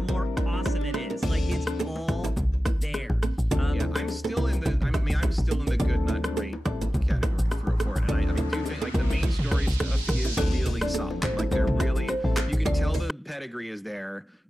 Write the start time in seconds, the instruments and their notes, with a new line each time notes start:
Already playing: swell
0.08 synth keys G3 C4 E4 A#4, nylon-string guitar E4 C5, kick, low conga
0.37 nylon-string guitar G4 E5, kick, cross-stick, low bongo
0.53 synth keys G3 C4 E4 A#4
0.66 nylon-string guitar E4 C5, kick, cross-stick, high bongo
0.81 high bongo
0.94 synth keys G3 C4 E4 A#4, nylon-string guitar C4 A4, cross-stick
1.10 nylon-string guitar D4 A#4, high bongo
1.22 log drum bass D2, synth keys F3 C4 D4 A4, nylon-string guitar F4 D5, kick, crash, low conga, shaker
1.51 nylon-string guitar E4 C5, low conga, shaker
1.67 synth keys F3 C4 D4 A4, cross-stick, shaker
1.79 nylon-string guitar C4 A4, high bongo, shaker
1.96 low bongo
2.08 log drum bass A1, synth keys G3 C4 E4 A4, nylon-string guitar G4 D5, kick, cross-stick, low bongo, shaker
2.24 nylon-string guitar E4 C5, low bongo, shaker
2.36 log drum bass C2, kick, low conga, shaker
2.65 nylon-string guitar E4 C5, kick, cross-stick, low bongo, shaker
2.81 log drum bass A1, shaker
2.94 cross-stick, high bongo, shaker
3.10 log drum bass A1, high bongo
3.23 nylon-string guitar C4 A4, cross-stick, shaker
3.38 log drum bass A1, shaker
3.51 log drum bass D2, synth keys F3 C4 D4 A4, nylon-string guitar F4 D5, kick, low conga, shaker
3.80 nylon-string guitar E4 C5, low conga, shaker
3.95 synth keys F3 C4 D4 A4, cross-stick, shaker
4.08 high bongo, shaker
4.24 nylon-string guitar C4 A4, low bongo
4.37 log drum bass C2, synth keys G3 C4 E4 A#4, nylon-string guitar E4 A#4, low bongo, shaker
4.53 low bongo, shaker
4.65 log drum bass C2, nylon-string guitar E4 C5, kick, low conga, shaker
4.82 mid tom
4.94 nylon-string guitar G4 E5, kick, cross-stick, low bongo, shaker
5.10 log drum bass C2, shaker
5.23 nylon-string guitar E4 C5, kick, cross-stick, high bongo, shaker
5.38 log drum bass A#1, high bongo
5.51 nylon-string guitar C4 A4, shaker
5.67 log drum bass A1, nylon-string guitar D4 A#4, shaker
5.79 log drum bass D2, synth keys F3 C4 D4 A4, nylon-string guitar F4 D5, kick, riser, low conga, shaker
6.08 nylon-string guitar E4 C5, low conga, shaker
6.24 synth keys F3 C4 D4 A4, cross-stick, shaker
6.37 nylon-string guitar C4 A4, high bongo, shaker
6.53 low bongo
6.65 log drum bass A1, synth keys G3 C4 E4 A4, nylon-string guitar G4 D5, kick, cross-stick, low bongo, shaker
6.81 nylon-string guitar E4 C5, low bongo, shaker
6.94 log drum bass C2, kick, low conga, shaker
7.10 mid tom
7.23 nylon-string guitar E4 C5, kick, cross-stick, low bongo, shaker
7.39 log drum bass A1, shaker
7.51 cross-stick, high bongo, shaker
7.67 log drum bass A1, high bongo
7.80 nylon-string guitar C4 A4, cross-stick, shaker
7.96 log drum bass A1, shaker
8.08 log drum bass D2, synth keys F3 C4 D4 A4, nylon-string guitar F4 D5, kick, low conga, shaker
8.37 nylon-string guitar E4 C5, low conga, shaker
8.53 synth keys F3 C4 D4 A4, cross-stick, shaker
8.66 high bongo, shaker
8.82 nylon-string guitar C4 A4, low bongo
8.94 log drum bass C2, synth keys G3 C4 E4 A#4, nylon-string guitar E4 A#4, kick, low bongo, shaker
9.10 low bongo, shaker
9.23 nylon-string guitar E4 C5, kick, low conga, shaker
9.39 mid tom
9.51 log drum bass C2, nylon-string guitar D4 A#4, kick, cross-stick, low bongo, shaker
9.67 log drum bass C2, shaker
9.80 log drum bass A#1, nylon-string guitar C4 A4, kick, cross-stick, high bongo, shaker
9.96 high bongo
10.09 log drum bass A1, nylon-string guitar D4 A#4, cross-stick, mid tom, shaker
10.24 nylon-string guitar E4 C5, shaker
10.37 log drum bass D2, synth keys F3 C4 D4 A4, nylon-string guitar F4 D5, marimba A4, kick, crash, impact, low conga, shaker
10.66 nylon-string guitar E4 C5, open hi-hat, low conga, shaker
10.81 synth keys F3 C4 D4 A4, marimba D5, cross-stick, shaker
10.94 nylon-string guitar C4 A4, high bongo, shaker
11.10 low bongo
11.23 log drum bass A1, synth keys G3 C4 E4 A4, nylon-string guitar G4 D5, marimba C5, kick, cross-stick, clap, low bongo, shaker
11.39 nylon-string guitar E4 C5, low bongo, shaker
11.51 log drum bass C2, synth keys G3 C4 E4 A4, marimba C5, kick, low conga, shaker
11.67 mid tom
11.80 nylon-string guitar E4 C5, kick, cross-stick, low bongo, shaker
11.96 log drum bass A1, synth keys G3 C4 E4 A4, shaker
12.08 marimba C5, cross-stick, high bongo, shaker
12.24 log drum bass A1, synth keys G3 C4 E4 A4
12.37 nylon-string guitar C4 A4, cross-stick, clap, shaker
12.53 log drum bass A1, high bongo, shaker
12.66 log drum bass D2, synth keys F3 C4 D4 A4, nylon-string guitar F4 D5, marimba D5, kick, low conga, shaker
12.94 nylon-string guitar E4 C5, open hi-hat, low conga, shaker